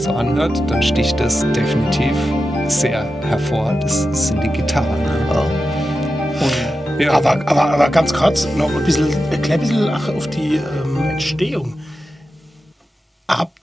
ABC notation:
X:1
M:4/4
L:1/8
Q:1/4=132
K:Cdor
V:1 name="Flute"
z3 g z4 | z3 g z4 | z3 g z4 | z3 g z4 |
z3 g z4 | z3 g z4 | g z6 z |]
V:2 name="Vibraphone"
f c f d f d G c | f c f d f d G c | e c e d e d G c | e c e d e d G c |
d B d c d c G B | d B d c d c G B | c z6 z |]
V:3 name="Marimba"
z D C F c z F A | z D C F c z F A | z D C E c z E B | z D C E c z E B |
z D C F B z F A | z D C F B z F A | E z6 z |]
V:4 name="Violin section"
[DF]8- | [DF]6- [DF] z | [DG]8- | [DG]6- [DG] z |
[CG]8- | [CG]6- [CG] z | z8 |]
V:5 name="Harp" clef=bass
[F,G,]4- [F,G,] A, D,2 | G,4- G, A, D,2 | G,4- G, B, D,2 | G,4- G, B, D,2 |
G,4- G, A, D,2 | G,4- G, A, D,2 | E, z6 z |]
V:6 name="Double bass section" clef=bass
D,,8- | D,,8 | E,,8- | E,,8 |
D,,8- | D,,8 | C,, z6 z |]